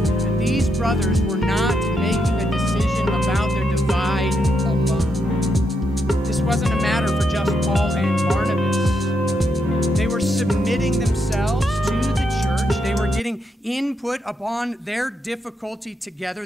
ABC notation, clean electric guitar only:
X:1
M:4/4
L:1/8
Q:1/4=109
K:Bbdor
V:1 name="Clean electric guitar"
[G,EFc]3 [G,EF=A]3 [G,EFA]2 | [G,CDB]3 [G,CDB]3 [G,CDB]2 | [G,CDc]3 [G,CDB]3 [G,DFc]2 | [G,DFc]3 [G,DFc]3 [G,DFc]2 |
[G,DFc]3 [G,DFc]3 [G,DFc]2 | [A,CGB]3 [A,CGB]3 [A,CGB]2 |]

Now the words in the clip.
that these brothers were not making a decision about their divide alone. This wasn't a matter for just Paul and Barnabas. They were submitting themselves to the church. They were getting input upon their difficulty together.